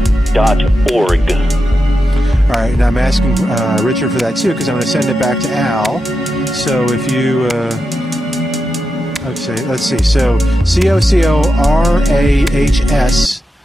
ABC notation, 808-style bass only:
X:1
M:4/4
L:1/16
Q:1/4=145
K:A
V:1 name="808-style bass" clef=bass
E,,,6 E,,,2 z2 E,,,6 | F,,,6 F,,,4 F,,,6 | z16 | z16 |
z16 | z16 | A,,,6 E,,3 A,, A,,,6 | D,,,6 D,,,4 D,,,6 |]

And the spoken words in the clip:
dot org. All right, and I'm asking uh, Richard for that too because I'm going to send it back to Al. So if you, uh, okay, let's see. So C O C O R A H S